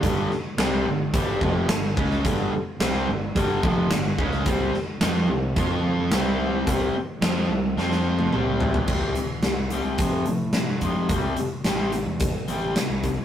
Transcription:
<<
  \new Staff \with { instrumentName = "Distorted electric guitar" } { \clef bass \time 4/4 \key c \major \tempo 4 = 108 <g, d g>8 r8 <c g c'>8 <g, d>8 <g, d g>8 <f, c f>8 <g, d>8 <cis aes cis'>8 | <g, d g>8 r8 <c g c'>8 <g, d>8 <g, d g>8 <f, c f>8 <g, d>8 <cis aes cis'>8 | <c g c'>8 r8 <f c' f'>8 <c g>8 <f c' f'>4 <c g c'>4 | <c g c'>8 r8 <f c' f'>8 <c g>8 <f c' f'>4 <c g c'>4 |
r1 | r1 | }
  \new Staff \with { instrumentName = "Overdriven electric guitar" } { \clef bass \time 4/4 \key c \major <g, d g>8 r8 <c g c'>8 <g, d>8 <g, d g>8 <f, c f>8 <g, d>8 <cis aes cis'>8 | <g, d g>8 r8 <c g c'>8 <g, d>8 <g, d g>8 <f, c f>8 <g, d>8 <cis aes cis'>8 | <c g c'>8 r8 <f c' f'>8 <c g>8 <f c' f'>4 <c g c'>4 | <c g c'>8 r8 <f c' f'>8 <c g>8 <f c' f'>4 <c g c'>4 |
<c g c'>8 <c g>8 <c g>8 <c g c'>8 <f, c f>8 <f, c>8 <f, c>8 <f, c f>8 | <c g c'>8 <c g>8 <c g c'>8 <c g>8 <c g>8 <c g c'>8 <c g>8 <c g>8 | }
  \new Staff \with { instrumentName = "Fingered electric bass" } { \clef bass \time 4/4 \key c \major g,,8 r8 c,8 g,,8 g,,8 f,,8 g,,8 cis,8 | g,,8 r8 c,8 g,,8 g,,8 f,,8 g,,8 cis,8 | c,8 r8 f,8 c,8 f,4 c,4 | c,8 r8 f,8 c,8 f,4 c,4 |
c,8 r8 c,8. c,16 f,8 a,8. g,8 r16 | c,8 r8 a,,8. e,8 r16 a,,8 r16 c,8 r16 | }
  \new DrumStaff \with { instrumentName = "Drums" } \drummode { \time 4/4 <hh bd>8 sn8 <hh sn>4 <hh bd>8 bd8 <hh sn>8 bd16 sn16 | <hh bd>4 <hh sn>4 <hh bd>8 bd8 <hh sn>8 bd16 sn16 | <hh bd>8 sn8 <hh sn>4 <hh bd>4 <hh sn>4 | <hh bd>4 <hh sn>4 sn16 sn8 tommh16 toml8 tomfh16 tomfh16 |
<cymc bd>8 hh8 <hh sn>8 hh8 <hh bd>8 hh8 <hh sn>8 <hh bd>8 | <hh bd>8 hh8 <hh sn>8 hh8 <hh bd>8 hh8 <hh sn>8 <hh bd>8 | }
>>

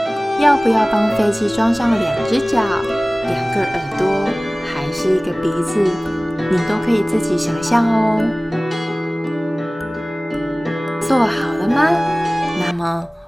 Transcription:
<<
  \new Staff \with { instrumentName = "Fiddle" } { \time 12/8 \key e \mixolydian \tempo 4. = 56 g''4 e''8 cis''4 e''8 cis''4 e''8 g''4 g''8 | d''4 r1 r4 | r1 r8 gis''4 d''8 | }
  \new Staff \with { instrumentName = "Steel-string acoustic guitar" } { \time 12/8 \key e \mixolydian << { g'8 e'8 cis'4 e'8 cis'8 g'8 e'8 cis'2 | <b d' gis'>8 gis'8 d'4 fis'16 gis'16 d'8 fis'16 gis'16 gis'8 d'4 gis'8 d'8 | fis'16 gis'16 gis'8 d'4 gis'8 d'8 gis'8 gis'8 d'4 fis'16 gis'16 d'8 | } \\ { a,4. a,4. a,4. b,8 cis8 d8 | e4. e4. e4. e4. | e4. e4. e4. e4. | } >> }
>>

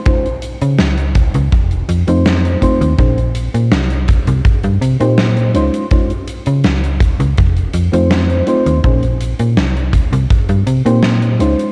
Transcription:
<<
  \new Staff \with { instrumentName = "FM electric piano" } { \time 4/4 \key c \phrygian \tempo 4 = 82 <aes des' ees' f' c''>16 r2 r8 <a c' ees' f' c''>8. <a c' ees' f' c''>8 | <bes des' ees' aes' c''>16 r2 r8 <bes c' ees' g' c''>8. <aes des' ees' f' c''>8 | <aes des' ees' f' c''>16 r2 r8 <a c' ees' f' c''>8. <a c' ees' f' c''>8 | <bes des' ees' aes' c''>16 r2 r8 <bes c' ees' g' c''>8. <aes des' ees' f' c''>8 | }
  \new Staff \with { instrumentName = "FM bass" } { \clef bass \time 4/4 \key c \phrygian r8. des16 des,8. des,16 f,,8 f,16 f,8. r16 ees,16 | bes,,8. bes,16 c,8. c,16 g,16 g,16 c16 bes,8. des,16 r16 | r8. des16 des,8. des,16 f,,8 f,16 f,8. r16 ees,16 | bes,,8. bes,16 c,8. c,16 g,16 g,16 c16 bes,8. des,16 r16 | }
  \new DrumStaff \with { instrumentName = "Drums" } \drummode { \time 4/4 <hh bd>16 hh16 hh16 hh16 <hh sn>16 hh16 <hh bd>16 hh16 <hh bd>16 hh16 hh16 hh16 <hh sn>16 hh16 <hh bd>16 hh16 | <hh bd>16 hh16 hh16 hh16 <hh sn>16 hh16 <hh bd>16 hh16 <hh bd>16 hh16 hh16 hh16 <hh sn>16 hh16 hh16 hh16 | <hh bd>16 hh16 hh16 hh16 <hh sn>16 hh16 <hh bd>16 hh16 <hh bd>16 hh16 hh16 hh16 <hh sn>16 hh16 hh16 hh16 | <hh bd>16 hh16 hh16 hh16 <hh sn>16 hh16 <hh bd>16 hh16 <hh bd>16 hh16 hh16 hh16 <hh sn>16 hh16 hh16 hh16 | }
>>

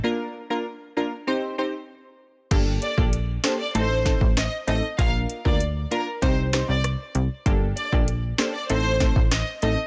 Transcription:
<<
  \new Staff \with { instrumentName = "Violin section" } { \time 4/4 \key g \minor \tempo 4 = 97 r1 | r8 d''16 r8. c''16 d''16 c''8. r16 ees''16 r16 ees''16 r16 | f''16 r8 d''16 r8 bes'16 r16 c''16 r8 d''16 r4 | r8 d''16 r8. c''16 d''16 c''8. r16 ees''16 r16 ees''16 r16 | }
  \new Staff \with { instrumentName = "Synth stab" } { \time 4/4 \key g \minor <bes d' f' bes'>8. <bes d' f' bes'>16 r8 <bes d' f' bes'>16 r16 <c' ees' g' c''>8 <c' ees' g' c''>16 r4 r16 | <bes d' g' a'>8. <bes d' g' a'>16 r8 <bes d' g' a'>16 r16 <a c' ees' a'>8 <a c' ees' a'>16 r8. <a c' ees' a'>16 r16 | <bes d' f' bes'>8. <bes d' f' bes'>16 r8 <bes d' f' bes'>16 r16 <c' ees' g' c''>8 <c' ees' g' c''>16 r4 r16 | <bes d' g' a'>8. <bes d' g' a'>16 r8 <bes d' g' a'>16 r16 <a c' ees' a'>8 <a c' ees' a'>16 r8. <a c' ees' a'>16 r16 | }
  \new Staff \with { instrumentName = "Analog synth bass" } { \clef bass \time 4/4 \key g \minor r1 | g,,8 r16 bes,,8. r8 a,,8. a,,8 r16 a,,16 r16 | bes,,8 r16 d,8. r8 c,8. c,8 r16 c,16 r16 | g,,8 r16 bes,,8. r8 a,,8. a,,8 r16 a,,16 r16 | }
  \new DrumStaff \with { instrumentName = "Drums" } \drummode { \time 4/4 r4 r4 r4 r4 | <cymc hh bd>8 hh16 bd16 hh8 <hh ss sn>8 hh8 <hh bd sn>16 bd16 <hh ss sn>8 hh8 | <hh bd>8 hh16 bd16 hh8 hh8 <hh bd>8 <hh ss sn>8 <hh ss>8 hh8 | <hh bd>8 hh16 bd16 hh8 <hh ss sn>8 hh8 <hh bd sn>16 bd16 <hh ss sn>8 hh8 | }
>>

